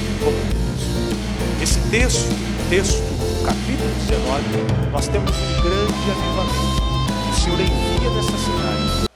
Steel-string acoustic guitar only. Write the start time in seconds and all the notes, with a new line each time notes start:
0.05 muted steel-string acoustic guitar stroke
0.20 G3 C4 F4 A4
0.50 F3 A#3 D4 A#4
0.80 F3 A#3 D4 A#4
0.95 F3 A#3 D4 A#4
1.39 F3 A#3 D4 A#4
1.54 muted steel-string acoustic guitar stroke
1.69 F3 A#3 D4 A#4
2.14 F3 A#3 D4 A#4
2.44 muted steel-string acoustic guitar stroke
2.58 F3 A#3 D4 A#4
2.88 G3 C4 F4 A4
3.19 G3 C4 F4 A4
3.34 G3 C4 F4 A4
3.78 G3 C4 F4 A4
3.92 muted steel-string acoustic guitar stroke
4.08 G3 C4 E4 A4
4.52 G3 C4 E4 A4
4.83 muted steel-string acoustic guitar stroke
4.97 G3 C4 E4 A4
5.27 C3 E3 G3 C4 E4
5.73 G3 C4 E4
5.88 C3 E3 G3 C4 E4
6.17 E3 G3 C4 E4
6.33 muted steel-string acoustic guitar stroke
6.62 G3 C4 E4
6.77 E3 G3 C4 E4
6.93 muted steel-string acoustic guitar stroke
7.08 C3 E3 G3 C4 E4
7.22 G3 C4 E4
7.52 G3 C4 E4
7.66 F3 A3 C4 F4
8.12 A3 C4 F4
8.26 F3 A3 C4 F4
8.56 F3 A3 C4 F4
8.71 muted steel-string acoustic guitar stroke
9.00 A3 C4 F4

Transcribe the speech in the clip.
como gregos. Nesse texto, o texto, o capítulo 19, nós temos um grande avivamento que o Senhor envia nesta cidade